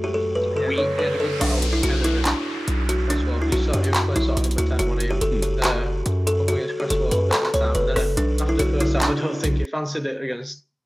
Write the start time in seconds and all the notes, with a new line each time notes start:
Already playing: F#2 F#3 A3 C#5, riser
0.04 G4
0.14 A4
0.35 B4
0.57 A4
0.78 C#5
0.99 B4
1.20 A4
1.41 B1 D4, closed hi-hat, crash, downlifter
1.62 closed hi-hat
1.73 E4
1.83 B1 F#4, closed hi-hat
2.04 E4, closed hi-hat
2.25 D4, clap, closed hi-hat
2.68 B1, closed hi-hat
2.89 F#4, closed hi-hat
3.10 D4, closed hi-hat
3.21 D2
3.42 E4
3.52 B1 F#4, closed hi-hat
3.73 F#2 G4, closed hi-hat
3.84 closed hi-hat
3.95 F#4, clap, closed hi-hat
4.16 B1 E4, closed hi-hat
4.37 B1, closed hi-hat
4.44 closed hi-hat
4.51 closed hi-hat
4.58 D2 F#4, closed hi-hat
4.79 F#1 F#4, closed hi-hat
5.00 closed hi-hat
5.11 G4
5.21 F#1 A4, closed hi-hat
5.42 G4, closed hi-hat
5.64 F#4, clap, closed hi-hat
6.06 F#2, closed hi-hat
6.27 A4, closed hi-hat
6.48 F#4, closed hi-hat
6.80 G4
6.90 F#1 A4, closed hi-hat
7.11 F#2 B4, closed hi-hat
7.33 A4, clap, closed hi-hat
7.43 clap
7.54 C#2 C#5, closed hi-hat
7.75 F#1 B4, closed hi-hat
7.96 F#1 A4, cross-stick, open hi-hat
8.17 B1 D4, closed hi-hat
8.38 closed hi-hat
8.49 E4
8.59 B1 F#4, closed hi-hat
8.80 E4, closed hi-hat
9.02 D4, clap, closed hi-hat
9.44 B1, closed hi-hat